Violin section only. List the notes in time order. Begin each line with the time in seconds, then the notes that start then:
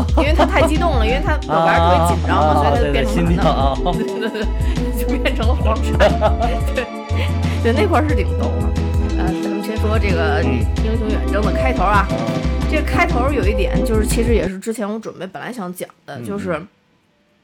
2.76 A4 E5 B5
5.42 A4 D5 F5 D6
8.10 B4 E5 G#5 E6
10.78 C5 G5 D6
13.42 A4 E5 G5 A5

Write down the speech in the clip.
因为他太激动了，因为他表白特别紧张嘛，所以他就变成男的。对对对，就变成了黄山。对对，那块是挺逗的。呃，咱们先说这个英雄远征的开头啊。这个开头有一点，就是其实也是之前我准备本来想讲的，就是